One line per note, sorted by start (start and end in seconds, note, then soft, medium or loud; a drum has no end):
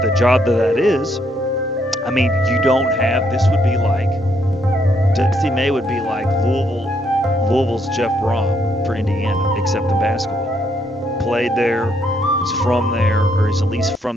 0.00 3.40 C2 medium
0.00 3.39 G2 medium
0.00 0.14 E5 loud
0.12 0.32 D5 medium
0.12 tabla tin medium
0.12 tabla ge medium
0.32 0.38 D5 medium
0.37 0.53 C5 medium
0.54 0.77 A#4 medium
0.54 tabla na medium
0.76 0.81 G#4 medium
0.80 1.16 G4 medium
0.96 tabla tin medium
1.15 tabla na medium
1.36 1.78 C5 medium
1.36 tabla tin medium
1.57 tabla na medium
1.77 2.20 D5 medium
1.77 1.82 E5 medium
1.77 tabla tin medium
2.19 2.25 F5 medium
2.19 tabla tin medium
2.19 tabla ge medium
2.24 3.02 E5 medium
2.59 tabla te medium
2.70 tabla te medium
2.80 tabla ke medium
2.90 tabla te medium
3.00 3.24 F5 medium
3.00 tabla na medium
3.00 tabla ge medium
3.20 3.27 G#5 medium
3.20 tabla ge soft
3.26 3.43 G5 medium
3.41 8.23 C2 medium
3.41 8.23 G2 medium
3.41 4.02 F5 medium
3.41 tabla tin loud
3.41 tabla ge medium
3.81 tabla tin medium
3.81 tabla ge medium
4.22 tabla tin medium
4.22 tabla ge medium
4.43 tabla na medium
4.53 tabla ke medium
4.63 4.75 G5 medium
4.63 tabla na medium
4.63 tabla ge medium
4.73 4.86 E5 medium
4.84 4.95 D5 medium
4.84 tabla ge soft
4.94 5.05 E5 medium
5.03 5.15 F5 medium
5.03 tabla tin medium
5.03 tabla ge medium
5.13 5.26 G5 medium
5.24 5.36 G#5 medium
5.34 5.44 G5 medium
5.44 5.54 F5 medium
5.44 tabla na medium
5.84 6.06 G#5 loud
5.84 tabla te medium
6.04 6.25 G5 medium
6.04 tabla te medium
6.24 6.44 F5 medium
6.24 tabla na medium
6.24 tabla ge medium
6.84 7.03 G#5 medium
6.84 tabla te medium
7.04 7.22 G5 medium
7.04 tabla te medium
7.22 7.42 F5 medium
7.22 tabla na medium
7.22 tabla ge medium
7.84 8.06 G#5 loud
7.84 tabla te medium
8.04 8.24 G5 medium
8.04 tabla te medium
8.24 12.98 C2 medium
8.24 12.98 G2 medium
8.24 8.31 G5 medium
8.24 tabla tin medium
8.24 tabla ge medium
8.30 8.81 F5 medium
8.64 tabla tin medium
8.64 tabla ge medium
9.04 9.28 A#5 medium
9.04 tabla tin medium
9.04 tabla ge medium
9.25 9.46 C6 medium
9.25 tabla na medium
9.35 tabla ke medium
9.45 9.52 C6 medium
9.45 tabla na medium
9.45 tabla ge medium
9.51 9.66 A#5 loud
9.65 9.83 G#5 medium
9.84 9.89 G#5 medium
9.84 tabla tin medium
9.84 tabla ge medium
9.88 10.25 G5 medium
10.24 10.44 F5 medium
10.24 tabla na medium
10.45 10.81 F5 medium
10.64 tabla tin medium
11.02 11.43 G#5 medium
11.02 tabla tin medium
11.42 11.48 G#5 medium
11.42 tabla tin medium
11.47 11.66 G5 medium
11.64 11.84 G#5 medium
11.82 12.05 A#5 medium
11.82 tabla tin medium
11.82 tabla ge medium
12.02 12.24 C6 medium
12.02 tabla na medium
12.22 12.37 D6 medium
12.22 tabla te medium
12.32 tabla te medium
12.37 12.43 D6 medium
12.37 tabla ke medium
12.42 12.62 C6 medium
12.51 tabla te medium
12.60 12.82 A#5 medium
12.60 tabla tin medium
12.60 tabla ge medium
12.79 12.97 C6 medium
12.79 tabla na medium
12.98 13.95 C2 medium
12.98 13.95 G2 medium
12.98 13.53 C6 medium
12.98 tabla tin loud
12.98 tabla ge medium
13.38 tabla tin medium
13.38 tabla ge medium
13.58 tabla na medium
13.77 13.89 E5 medium
13.77 tabla tin medium
13.77 tabla ge medium
13.87 13.95 F5 medium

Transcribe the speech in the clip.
the job that that is? I mean, you don't have. This would be like Dusty May would be like Louisville, Louisville's Jeff Brohm for Indiana, except in basketball. Played there, He's from there, or he's at least from